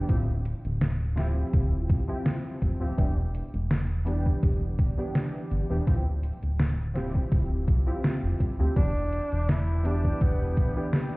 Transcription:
0.08 0.53 D1 loud
0.08 0.26 F3 medium
0.08 0.26 C4 medium
0.08 0.27 E4 medium
0.08 0.27 G4 medium
0.08 kick loud
0.08 closed hi-hat medium
0.45 closed hi-hat medium
0.65 1.44 D1 loud
0.65 closed hi-hat soft
0.81 snare loud
0.81 closed hi-hat medium
1.16 2.04 F3 medium
1.16 2.04 C4 medium
1.16 2.05 E4 medium
1.16 2.05 G4 loud
1.16 snare medium
1.16 closed hi-hat medium
1.53 1.91 D1 medium
1.53 kick loud
1.53 closed hi-hat medium
1.90 2.02 C2 medium
1.90 kick loud
1.90 closed hi-hat medium
2.08 2.76 F3 medium
2.08 2.76 C4 medium
2.08 2.77 E4 medium
2.08 2.77 G4 loud
2.26 snare loud
2.26 closed hi-hat medium
2.62 2.74 F1 medium
2.62 kick medium
2.62 closed hi-hat medium
2.80 2.92 D1 medium
2.80 2.94 F3 medium
2.80 2.94 C4 medium
2.80 2.94 E4 medium
2.80 2.94 G4 loud
2.97 3.42 E1 loud
2.97 3.15 E3 medium
2.97 3.15 B3 medium
2.97 3.15 D4 medium
2.97 3.16 G4 medium
2.97 kick loud
2.97 closed hi-hat medium
3.35 closed hi-hat medium
3.54 4.33 E1 loud
3.54 closed hi-hat soft
3.71 snare loud
3.71 closed hi-hat medium
4.05 4.93 E3 medium
4.05 4.93 B3 medium
4.05 4.94 D4 medium
4.05 4.94 G4 loud
4.05 closed hi-hat medium
4.26 kick medium
4.43 4.81 E1 medium
4.43 kick loud
4.43 closed hi-hat medium
4.79 4.91 D1 medium
4.79 kick medium
4.79 closed hi-hat medium
4.97 5.66 E3 medium
4.97 5.66 B3 medium
4.97 5.66 D4 medium
4.97 5.66 G4 loud
5.15 snare loud
5.15 closed hi-hat medium
5.51 5.64 G1 medium
5.51 closed hi-hat medium
5.70 5.81 E1 medium
5.70 5.83 E3 medium
5.70 5.83 B3 medium
5.70 5.83 D4 medium
5.70 5.84 G4 loud
5.87 6.32 D1 loud
5.87 6.04 F3 medium
5.87 6.05 C4 medium
5.87 6.05 E4 medium
5.87 6.05 G4 medium
5.87 kick loud
5.87 closed hi-hat medium
6.23 closed hi-hat medium
6.43 7.22 D1 loud
6.43 closed hi-hat soft
6.60 snare loud
6.60 closed hi-hat medium
6.94 7.82 F3 medium
6.94 7.82 C4 medium
6.94 7.83 E4 medium
6.94 7.83 G4 loud
6.94 snare medium
6.94 closed hi-hat medium
7.15 kick medium
7.32 7.69 D1 medium
7.32 kick loud
7.32 closed hi-hat medium
7.68 7.80 C2 medium
7.68 kick loud
7.68 closed hi-hat medium
7.86 8.54 F3 medium
7.86 8.55 C4 medium
7.86 8.55 E4 medium
7.86 8.55 G4 loud
8.04 snare loud
8.04 closed hi-hat medium
8.23 8.34 F1 loud
8.40 8.53 C2 loud
8.40 kick medium
8.40 closed hi-hat medium
8.59 8.70 D2 medium
8.59 8.72 F3 medium
8.59 8.72 C4 medium
8.59 8.73 E4 medium
8.59 8.73 G4 loud
8.75 9.21 E1 loud
8.75 8.93 E3 medium
8.75 8.94 B3 medium
8.75 8.94 D4 medium
8.75 9.51 D4 loud
8.75 11.16 E4 medium
8.75 8.94 G4 medium
8.75 11.16 B4 medium
8.75 11.16 D5 medium
8.75 11.16 G5 medium
8.75 kick loud
8.75 closed hi-hat medium
9.13 closed hi-hat medium
9.32 10.11 E1 loud
9.32 closed hi-hat soft
9.49 9.87 E4 loud
9.49 snare loud
9.49 closed hi-hat medium
9.83 10.71 E3 medium
9.83 10.71 B3 medium
9.83 10.72 D4 medium
9.83 10.23 D4 loud
9.83 10.73 G4 loud
9.83 closed hi-hat medium
10.04 kick medium
10.21 10.59 E1 medium
10.21 10.94 B3 medium
10.21 kick loud
10.21 closed hi-hat medium
10.57 10.70 D1 medium
10.57 kick loud
10.57 closed hi-hat medium
10.76 11.16 E3 medium
10.76 11.16 B3 medium
10.76 11.16 D4 medium
10.76 11.16 G4 loud
10.93 snare loud
10.93 closed hi-hat medium

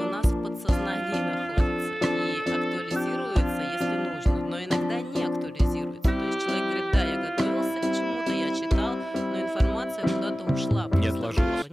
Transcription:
0.00 0.36 D4 medium
0.23 0.50 F3 medium
0.23 0.50 A#3 soft
0.23 0.50 D4 medium
0.23 kick medium
0.23 closed hi-hat soft
0.68 0.95 F3 medium
0.68 0.95 C4 medium
0.68 0.95 D4 medium
0.68 1.62 F4 medium
0.68 kick medium
0.68 closed hi-hat medium
1.12 1.39 F3 medium
1.12 1.39 C4 soft
1.12 1.39 D4 medium
1.12 closed hi-hat soft
1.57 1.84 F3 medium
1.57 1.84 C4 medium
1.57 1.84 D4 medium
1.57 2.93 A4 loud
1.57 kick medium
1.57 closed hi-hat soft
2.01 2.28 F3 medium
2.01 2.28 C4 medium
2.01 2.28 D4 medium
2.01 cross-stick medium
2.01 closed hi-hat medium
2.46 2.73 F3 medium
2.46 2.73 C4 medium
2.46 2.73 D4 medium
2.46 closed hi-hat soft
2.91 3.18 F3 medium
2.91 3.18 C4 soft
2.91 3.18 D4 medium
2.91 closed hi-hat soft
2.96 3.41 G4 medium
3.35 3.62 F3 medium
3.35 3.62 C4 medium
3.35 3.62 D4 medium
3.35 4.38 F4 medium
3.35 kick medium
3.35 closed hi-hat medium
3.80 4.07 F3 medium
3.80 4.07 C4 medium
3.80 4.07 D4 medium
3.80 closed hi-hat soft
4.26 4.52 F3 medium
4.26 4.52 C4 medium
4.26 4.52 D4 medium
4.26 kick medium
4.26 closed hi-hat soft
4.70 4.96 F3 medium
4.70 4.96 C4 medium
4.70 4.97 D4 medium
4.70 cross-stick medium
4.70 closed hi-hat medium
5.15 5.41 F3 medium
5.15 5.41 C4 soft
5.15 5.41 D4 medium
5.15 closed hi-hat soft
5.59 5.85 F3 medium
5.59 5.86 C4 medium
5.59 5.86 D4 medium
5.59 kick medium
5.59 closed hi-hat soft
6.04 6.30 G3 medium
6.04 6.30 C4 medium
6.04 6.30 E4 medium
6.04 6.97 G4 loud
6.04 kick medium
6.04 closed hi-hat medium
6.48 6.74 G3 medium
6.48 6.74 C4 medium
6.48 6.75 E4 medium
6.48 closed hi-hat soft
6.93 7.19 G3 medium
6.93 7.19 C4 medium
6.93 7.19 E4 medium
6.93 7.42 F4 medium
6.93 kick medium
6.93 closed hi-hat soft
7.37 7.64 G3 medium
7.37 7.64 C4 medium
7.37 7.64 E4 medium
7.37 8.73 E4 medium
7.37 cross-stick medium
7.37 closed hi-hat medium
7.82 8.08 G3 medium
7.82 8.09 C4 medium
7.82 8.09 E4 medium
7.82 closed hi-hat soft
8.26 8.53 G3 medium
8.26 8.53 C4 medium
8.26 8.53 E4 medium
8.26 closed hi-hat soft
8.71 8.97 G3 medium
8.71 8.97 C4 medium
8.71 8.97 E4 medium
8.71 10.91 E4 medium
8.71 kick medium
8.71 closed hi-hat medium
9.14 9.41 G3 medium
9.14 9.41 C4 medium
9.14 9.41 E4 medium
9.14 closed hi-hat soft
9.59 9.86 G3 medium
9.59 9.86 C4 medium
9.59 9.86 E4 medium
9.59 kick medium
9.59 closed hi-hat soft
10.03 10.30 G3 medium
10.03 10.30 C4 medium
10.03 10.30 E4 medium
10.03 snare soft
10.47 10.74 G3 medium
10.47 10.74 C4 medium
10.47 10.74 E4 medium
10.47 high tom medium
10.71 mid tom medium
10.91 11.18 G3 medium
10.91 11.19 C4 medium
10.91 11.19 E4 medium
10.91 mid tom medium
11.37 11.62 A3 medium
11.37 11.62 C4 medium
11.37 11.62 F4 medium
11.37 kick medium
11.37 crash medium

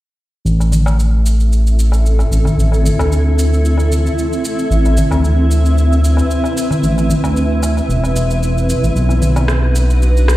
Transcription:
0.45 2.24 A1 medium
0.45 8.92 C4 medium
0.45 8.92 E4 medium
0.45 4.67 A4 medium
0.45 8.92 E5 medium
0.45 shaker soft
0.60 darbuka tek soft
0.60 shaker soft
0.72 darbuka dum medium
0.72 shaker medium
0.86 darbuka ka medium
0.86 darbuka tek medium
0.86 shaker soft
1.00 shaker soft
1.26 shaker medium
1.40 shaker soft
1.52 shaker soft
1.67 shaker soft
1.79 shaker medium
1.92 darbuka ka medium
1.92 shaker soft
2.06 shaker soft
2.19 darbuka ka medium
2.19 shaker soft
2.31 2.48 A1 medium
2.31 shaker medium
2.45 darbuka ka soft
2.45 darbuka dum medium
2.45 shaker soft
2.58 2.90 A1 medium
2.58 shaker soft
2.72 darbuka tek soft
2.72 shaker soft
2.84 darbuka dum medium
2.84 shaker medium
2.98 4.09 D2 medium
2.98 darbuka ka medium
2.98 darbuka tek medium
2.98 shaker soft
3.12 shaker soft
3.39 shaker medium
3.53 shaker soft
3.65 shaker soft
3.78 darbuka ka soft
3.78 shaker soft
3.92 shaker medium
4.06 shaker soft
4.18 shaker soft
4.33 shaker soft
4.45 shaker medium
4.59 shaker soft
4.70 5.02 A1 medium
4.70 10.36 B4 medium
4.70 shaker soft
4.85 darbuka tek soft
4.85 shaker soft
4.97 darbuka dum medium
4.97 shaker medium
5.11 6.22 D2 medium
5.11 darbuka ka medium
5.11 darbuka tek medium
5.11 shaker soft
5.24 shaker soft
5.51 shaker medium
5.66 shaker soft
5.78 shaker soft
5.92 shaker soft
6.05 shaker medium
6.17 darbuka ka medium
6.17 shaker soft
6.31 shaker soft
6.44 darbuka ka medium
6.44 shaker soft
6.58 shaker medium
6.71 darbuka ka soft
6.71 darbuka dum medium
6.71 shaker soft
6.83 7.15 A1 medium
6.83 shaker soft
6.98 darbuka tek soft
6.98 shaker soft
7.09 darbuka dum medium
7.09 shaker medium
7.23 7.81 D2 medium
7.23 darbuka ka medium
7.23 darbuka tek medium
7.23 shaker soft
7.37 shaker soft
7.63 darbuka tek medium
7.63 shaker medium
7.77 darbuka tek soft
7.77 shaker soft
7.88 8.14 E1 medium
7.88 shaker soft
8.04 darbuka ka medium
8.04 shaker soft
8.15 8.74 E1 medium
8.15 shaker medium
8.31 shaker soft
8.43 shaker soft
8.58 shaker soft
8.70 shaker medium
8.82 8.90 A1 medium
8.82 shaker soft
8.95 10.36 B1 medium
8.95 10.36 D4 medium
8.95 10.36 F#4 medium
8.95 10.36 F#5 medium
8.95 shaker soft
9.09 darbuka tek soft
9.09 shaker soft
9.22 darbuka dum medium
9.22 shaker medium
9.36 darbuka ka medium
9.36 darbuka tek medium
9.36 shaker soft
9.48 cross-stick medium
9.48 shaker soft
9.76 shaker medium
9.90 shaker soft
10.02 shaker soft
10.17 shaker soft
10.28 cross-stick medium
10.28 shaker medium

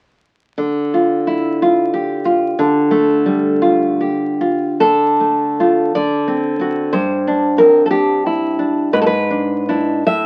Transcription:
0.58 2.54 D3 soft
0.94 1.61 F4 soft
1.27 1.93 E4 soft
1.62 2.24 F4 soft
1.94 2.90 G4 soft
2.25 3.24 F4 soft
2.59 4.77 D3 medium
2.91 4.00 A3 soft
3.26 4.42 G3 soft
3.62 4.40 F4 soft
4.01 4.80 G4 soft
4.41 4.81 F4 soft
4.80 5.93 D3 soft
4.80 5.92 A4 medium
5.20 5.59 A3 soft
5.60 5.93 A3 soft
5.60 5.93 F4 soft
5.95 6.92 D3 soft
5.95 6.90 D5 medium
6.28 6.58 C4 soft
6.59 6.90 C4 soft
6.59 6.91 F#4 soft
6.93 8.89 G2 soft
6.93 7.57 C5 medium
7.27 7.89 D4 soft
7.58 8.60 C4 soft
7.58 7.85 A#4 medium
7.86 7.90 A4 soft
7.90 8.58 D4 soft
7.90 8.26 G4 medium
8.26 8.93 E4 soft
8.59 8.93 D4 soft
8.93 10.02 G#2 soft
8.93 9.01 B4 medium
9.02 9.06 A4 medium
9.06 10.01 B4 medium
9.30 9.67 D4 soft
9.69 10.03 D4 soft
9.69 10.03 E4 soft
10.07 10.25 A2 soft
10.07 10.25 E5 medium

